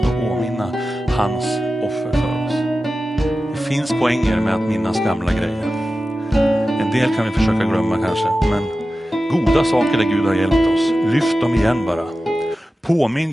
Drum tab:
BD |o--o--o--o--|o--o--o--o--|o--o--o--o--|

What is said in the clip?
och åminna hans offer för oss. Det finns poänger med att minnas gamla grejer. En del kan vi försöka glömma kanske, men goda saker där Gud har hjälpt oss, lyft dem igen bara. Påminn